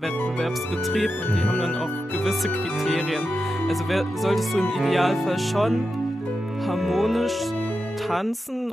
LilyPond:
<<
  \new Staff \with { instrumentName = "Violin" } { \time 7/8 \key a \major \tempo 4 = 102 cis'''16 b''16 cis'''16 d'''16 e'''16 fis'''16 gis'''16 a'''16 fis'''4 r8 | e'''16 d'''16 fis'''16 e'''16 d'''16 fis'''16 e'''16 d'''16 b''4 r8 | a''16 b''16 cis'''16 b''16 a''2 r8 | b'8 cis''4 cis''8 e''4 r8 | }
  \new Staff \with { instrumentName = "Vibraphone" } { \time 7/8 \key a \major a'8 fis'8 a'8 fis'8 gis'8 fis'8 d'8 | g'8 fis'8 g'8 e'8 fis'8 e'8 d'8 | a'8 fis'8 a'8 e'8 fis'8 e'8 cis'8 | gis'8 cis'8 a'8 fis'8 e'8 gis'8 a'8 | }
  \new Staff \with { instrumentName = "Viola" } { \time 7/8 \key a \major r2. r8 | r2. r8 | r2. r8 | e'2~ e'8 gis'4 | }
  \new Staff \with { instrumentName = "String section" } { \time 7/8 \key a \major << { <d a'>2.~ <d a'>8 | <fis' g'>2.~ <fis' g'>8 | <e fis'>2.~ <e fis'>8 | r2. r8 | } \\ { b2.~ b8~ | b2.~ b8 | a2.~ a8 | r2. r8 | } >> }
  \new Staff \with { instrumentName = "Cello" } { \clef bass \time 7/8 \key a \major b,4 fis,8 r8 b,4. | g,4 d8 r8 g,4. | a,4 cis8 r8 a,4. | a,4 e,8 r8 a,4. | }
>>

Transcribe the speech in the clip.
Wettbewerbsbetrieb und mhm. die haben dann auch gewisse Kriterien. Also wer, solltest du im Idealfall schon harmonisch tanzen